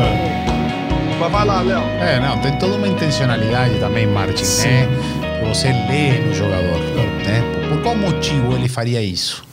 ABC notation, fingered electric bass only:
X:1
M:4/4
L:1/8
Q:1/4=138
K:G#m
V:1 name="Fingered electric bass" clef=bass
D,,2 D,, z D,2 A,,,2 | G,,,2 B,,,2 G,,2 G,,,2 | G,,, D,, G,,,2 G,,,2 =D,,2 | D,,2 F,,2 D,2 D,,2 |
D,, A,,, D,,2 D,,2 C,, B,,, |]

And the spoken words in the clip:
Claro. Mas vai lá, Léo. É, não, tem toda uma intencionalidade também, Martin, Sim. né? Que você lê no jogador, Claro. né? Por, por qual motivo ele faria isso?